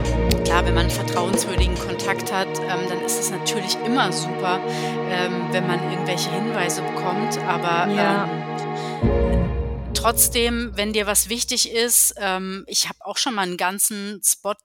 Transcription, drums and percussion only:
0, 0, Header, 1, 2, 480
1, 0, Start_track
1, 0, Key_signature, -5, "minor"
1, 0, Tempo, 500000
1, 12487, End_track
2, 0, Start_track
2, 0, Title_t, "Drums"
2, 47, Note_on_c, 9, 42, 74
2, 143, Note_off_c, 9, 42, 0
2, 285, Note_on_c, 9, 36, 94
2, 381, Note_off_c, 9, 36, 0
2, 461, Note_on_c, 9, 42, 80
2, 557, Note_off_c, 9, 42, 0
2, 866, Note_on_c, 9, 42, 69
2, 962, Note_off_c, 9, 42, 0
2, 1110, Note_on_c, 9, 42, 38
2, 1206, Note_off_c, 9, 42, 0
2, 1280, Note_on_c, 9, 42, 89
2, 1284, Note_on_c, 9, 38, 110
2, 1376, Note_off_c, 9, 42, 0
2, 1380, Note_off_c, 9, 38, 0
2, 1518, Note_on_c, 9, 36, 94
2, 1614, Note_off_c, 9, 36, 0
2, 1687, Note_on_c, 9, 42, 74
2, 1783, Note_off_c, 9, 42, 0
2, 1928, Note_on_c, 9, 42, 48
2, 2024, Note_off_c, 9, 42, 0
2, 12487, End_track
0, 0, End_of_file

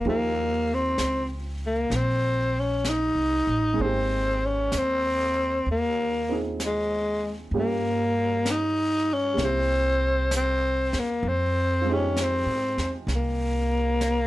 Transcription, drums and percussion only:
0, 0, Header, 1, 2, 480
1, 0, Start_track
1, 0, Key_signature, -4, "minor"
1, 0, Tempo, 930233
1, 27, Time_signature, 4, 2, 24, 8
1, 7359, End_track
2, 0, Start_track
2, 0, Title_t, "Drums"
2, 28, Note_on_c, 9, 25, 32
2, 506, Note_off_c, 9, 25, 0
2, 506, Note_on_c, 9, 25, 31
2, 506, Note_on_c, 9, 38, 40
2, 506, Note_on_c, 9, 44, 45
2, 558, Note_off_c, 9, 38, 0
2, 558, Note_off_c, 9, 44, 0
2, 987, Note_off_c, 9, 25, 0
2, 987, Note_on_c, 9, 25, 36
2, 987, Note_on_c, 9, 38, 29
2, 1038, Note_off_c, 9, 38, 0
2, 1468, Note_off_c, 9, 25, 0
2, 1468, Note_on_c, 9, 25, 36
2, 1468, Note_on_c, 9, 38, 40
2, 1468, Note_on_c, 9, 44, 42
2, 1520, Note_off_c, 9, 38, 0
2, 1520, Note_off_c, 9, 44, 0
2, 1948, Note_off_c, 9, 25, 0
2, 1948, Note_on_c, 9, 25, 36
2, 2435, Note_off_c, 9, 25, 0
2, 2435, Note_on_c, 9, 25, 36
2, 2435, Note_on_c, 9, 38, 40
2, 2435, Note_on_c, 9, 44, 48
2, 2486, Note_off_c, 9, 38, 0
2, 2486, Note_off_c, 9, 44, 0
2, 2917, Note_off_c, 9, 25, 0
2, 2917, Note_on_c, 9, 25, 32
2, 3404, Note_off_c, 9, 25, 0
2, 3404, Note_on_c, 9, 25, 36
2, 3404, Note_on_c, 9, 38, 42
2, 3404, Note_on_c, 9, 44, 48
2, 3456, Note_off_c, 9, 38, 0
2, 3456, Note_off_c, 9, 44, 0
2, 3884, Note_off_c, 9, 25, 0
2, 3884, Note_on_c, 9, 25, 35
2, 4363, Note_off_c, 9, 25, 0
2, 4363, Note_on_c, 9, 25, 41
2, 4363, Note_on_c, 9, 38, 43
2, 4363, Note_on_c, 9, 44, 48
2, 4415, Note_off_c, 9, 38, 0
2, 4415, Note_off_c, 9, 44, 0
2, 4840, Note_off_c, 9, 25, 0
2, 4840, Note_on_c, 9, 25, 30
2, 4840, Note_on_c, 9, 38, 28
2, 4892, Note_off_c, 9, 38, 0
2, 5320, Note_off_c, 9, 25, 0
2, 5320, Note_on_c, 9, 25, 37
2, 5320, Note_on_c, 9, 38, 39
2, 5320, Note_on_c, 9, 44, 50
2, 5372, Note_off_c, 9, 38, 0
2, 5372, Note_off_c, 9, 44, 0
2, 5640, Note_on_c, 9, 38, 25
2, 5691, Note_off_c, 9, 38, 0
2, 5797, Note_off_c, 9, 25, 0
2, 5797, Note_on_c, 9, 25, 30
2, 6277, Note_off_c, 9, 25, 0
2, 6277, Note_on_c, 9, 25, 30
2, 6277, Note_on_c, 9, 38, 41
2, 6277, Note_on_c, 9, 44, 45
2, 6329, Note_off_c, 9, 38, 0
2, 6329, Note_off_c, 9, 44, 0
2, 6595, Note_on_c, 9, 38, 26
2, 6647, Note_off_c, 9, 38, 0
2, 6751, Note_off_c, 9, 25, 0
2, 6751, Note_on_c, 9, 25, 37
2, 6751, Note_on_c, 9, 38, 28
2, 6802, Note_off_c, 9, 38, 0
2, 7229, Note_off_c, 9, 25, 0
2, 7229, Note_on_c, 9, 25, 30
2, 7229, Note_on_c, 9, 38, 41
2, 7229, Note_on_c, 9, 44, 43
2, 7280, Note_off_c, 9, 38, 0
2, 7280, Note_off_c, 9, 44, 0
2, 7359, Note_off_c, 9, 25, 0
2, 7359, End_track
0, 0, End_of_file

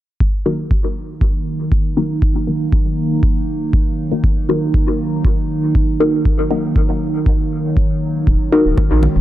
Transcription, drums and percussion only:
0, 0, Header, 1, 2, 480
1, 0, Start_track
1, 0, Key_signature, -6, "minor"
1, 0, Tempo, 504202
1, 195, Time_signature, 4, 2, 24, 8
1, 8766, End_track
2, 0, Start_track
2, 0, Title_t, "Drums"
2, 195, Note_on_c, 9, 36, 106
2, 290, Note_off_c, 9, 36, 0
2, 675, Note_on_c, 9, 36, 103
2, 770, Note_off_c, 9, 36, 0
2, 1155, Note_on_c, 9, 36, 109
2, 1250, Note_off_c, 9, 36, 0
2, 1634, Note_on_c, 9, 36, 105
2, 1730, Note_off_c, 9, 36, 0
2, 2114, Note_on_c, 9, 36, 115
2, 2210, Note_off_c, 9, 36, 0
2, 2594, Note_on_c, 9, 36, 116
2, 2689, Note_off_c, 9, 36, 0
2, 3074, Note_on_c, 9, 36, 113
2, 3169, Note_off_c, 9, 36, 0
2, 3554, Note_on_c, 9, 36, 110
2, 3649, Note_off_c, 9, 36, 0
2, 4034, Note_on_c, 9, 36, 110
2, 4129, Note_off_c, 9, 36, 0
2, 4514, Note_on_c, 9, 36, 114
2, 4609, Note_off_c, 9, 36, 0
2, 4994, Note_on_c, 9, 36, 114
2, 5089, Note_off_c, 9, 36, 0
2, 5474, Note_on_c, 9, 36, 110
2, 5569, Note_off_c, 9, 36, 0
2, 5954, Note_on_c, 9, 36, 113
2, 6049, Note_off_c, 9, 36, 0
2, 6434, Note_on_c, 9, 36, 109
2, 6529, Note_off_c, 9, 36, 0
2, 6914, Note_on_c, 9, 36, 121
2, 7009, Note_off_c, 9, 36, 0
2, 7394, Note_on_c, 9, 36, 104
2, 7489, Note_off_c, 9, 36, 0
2, 7874, Note_on_c, 9, 36, 111
2, 7969, Note_off_c, 9, 36, 0
2, 8354, Note_on_c, 9, 36, 112
2, 8355, Note_on_c, 9, 61, 41
2, 8449, Note_off_c, 9, 36, 0
2, 8450, Note_off_c, 9, 61, 0
2, 8595, Note_on_c, 9, 64, 73
2, 8690, Note_off_c, 9, 64, 0
2, 8766, End_track
0, 0, End_of_file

